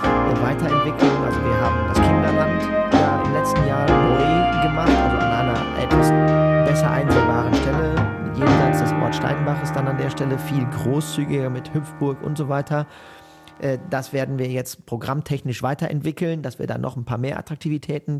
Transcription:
Already playing: horn section F4 G#4 D5
0.02 upright bass A#1, upright piano A#2 A#3 C4 D4 F4 G#4, kick, ride
0.35 ride
0.68 horn section D5, ride
0.98 upright bass C2, upright piano A#3 C4 D4 F4 G#4, horn section F4 G#4 C5, snare, ride
1.32 upright bass D#1, ride
1.64 upright bass E1, ride
1.95 upright bass F1, upright piano G#3 C4 D#4 F4 G#4, horn section G#4 C5 D#5, kick, ride
2.28 ride
2.60 ride
2.91 upright bass G1, upright piano G#3 C4 D#4 F4 G5, snare, ride
2.95 horn section D#4 G#4 C5
3.24 upright bass G#1, ride
3.56 upright bass A1, horn section D#5, kick, ride
3.86 upright bass A#1, upright piano A#2 A#3 C4 D4 F4 G#4, horn section G#4 D5 F5, kick, ride
4.20 ride
4.52 ride
4.84 upright bass C2, upright piano A#3 C4 D4 F4 F#4, horn section D5 F5, snare, ride
4.89 horn section G#4
4.94 upright piano G5
5.20 upright bass C#2, ride
5.55 upright bass D2, ride
5.90 upright bass D#2, upright piano D#3 A#3 D#4 F4 F#4, horn section G4 A#4 D#5, kick, ride
5.99 upright piano G4
6.28 ride
6.67 ride
7.07 upright bass F2, upright piano A#3 D#4 F4 G#4, snare
7.16 upright piano A#4
7.51 upright bass C#2, snare
7.73 mid tom
7.97 upright bass D2, floor tom
8.41 upright piano D4 D#4
8.47 upright bass D#2, upright piano D#2 F4, snare, floor tom
8.53 upright piano G4

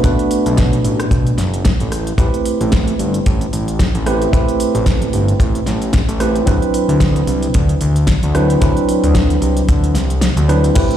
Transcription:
0.03 analog synth bass B1, tine electric piano A3 B3 D4 F#4 B4, kick, closed hi-hat
0.19 closed hi-hat
0.31 open hi-hat
0.46 analog synth bass B1, closed hi-hat
0.57 kick, snare, closed hi-hat
0.73 closed hi-hat
0.85 analog synth bass A1, open hi-hat
1.00 cross-stick, closed hi-hat
1.11 analog synth bass B1, kick, closed hi-hat
1.27 closed hi-hat
1.38 analog synth bass F#1, snare, open hi-hat
1.54 closed hi-hat
1.65 kick, snare, closed hi-hat
1.80 analog synth bass A1, closed hi-hat
1.92 cross-stick, open hi-hat
2.07 closed hi-hat
2.18 analog synth bass A1, tine electric piano A3 C4 E4 G4 B4, kick, closed hi-hat
2.34 closed hi-hat
2.46 open hi-hat
2.61 analog synth bass A1, closed hi-hat
2.72 kick, snare, closed hi-hat
2.88 closed hi-hat
2.99 analog synth bass G1, open hi-hat
3.14 closed hi-hat
3.26 analog synth bass A1, kick, closed hi-hat
3.41 closed hi-hat
3.53 analog synth bass A1, open hi-hat
3.68 closed hi-hat
3.79 kick, snare, closed hi-hat
3.95 analog synth bass A1, closed hi-hat
4.06 tine electric piano A3 C4 E4 G4 B4, cross-stick, open hi-hat
4.22 closed hi-hat
4.32 analog synth bass A1, tine electric piano A3 C4 E4 G4 B4, kick, closed hi-hat
4.48 closed hi-hat
4.60 open hi-hat
4.75 analog synth bass A1, closed hi-hat
4.86 kick, snare, closed hi-hat
5.02 closed hi-hat
5.13 analog synth bass G1, open hi-hat
5.28 closed hi-hat
5.40 analog synth bass A1, kick, closed hi-hat
5.55 closed hi-hat
5.66 analog synth bass A1, snare, open hi-hat
5.82 closed hi-hat
5.93 kick, snare, closed hi-hat
6.09 analog synth bass A1, closed hi-hat
6.20 tine electric piano A3 C4 E4 G4 B4, cross-stick, open hi-hat
6.36 closed hi-hat
6.46 analog synth bass D2, tine electric piano F#3 C4 D4 E4 B4, kick, closed hi-hat
6.62 closed hi-hat
6.74 open hi-hat
6.89 analog synth bass D2, closed hi-hat
7.00 kick, snare, closed hi-hat
7.16 closed hi-hat
7.27 analog synth bass C2, open hi-hat
7.43 closed hi-hat
7.54 analog synth bass D2, kick, closed hi-hat
7.69 closed hi-hat
7.81 analog synth bass D2, open hi-hat
7.96 closed hi-hat
8.07 kick, snare, closed hi-hat
8.23 analog synth bass D2, closed hi-hat
8.34 tine electric piano F#3 C4 D4 E4 B4, cross-stick, open hi-hat
8.50 closed hi-hat
8.61 analog synth bass D2, tine electric piano F#3 C4 D4 E4 B4, kick, closed hi-hat
8.77 closed hi-hat
8.89 open hi-hat
9.04 analog synth bass D2, closed hi-hat
9.15 kick, snare, closed hi-hat
9.30 closed hi-hat
9.42 analog synth bass C2, open hi-hat
9.57 closed hi-hat
9.69 analog synth bass D2, kick, closed hi-hat
9.84 closed hi-hat
9.95 analog synth bass C2, snare, open hi-hat
10.10 closed hi-hat
10.21 snare, closed hi-hat
10.37 analog synth bass D2, closed hi-hat
10.49 tine electric piano F#3 C4 D4 E4 B4, cross-stick, open hi-hat
10.64 closed hi-hat
10.74 analog synth bass A1, tine electric piano A3 C4 E4 G4 B4, kick, closed hi-hat, crash
10.91 closed hi-hat

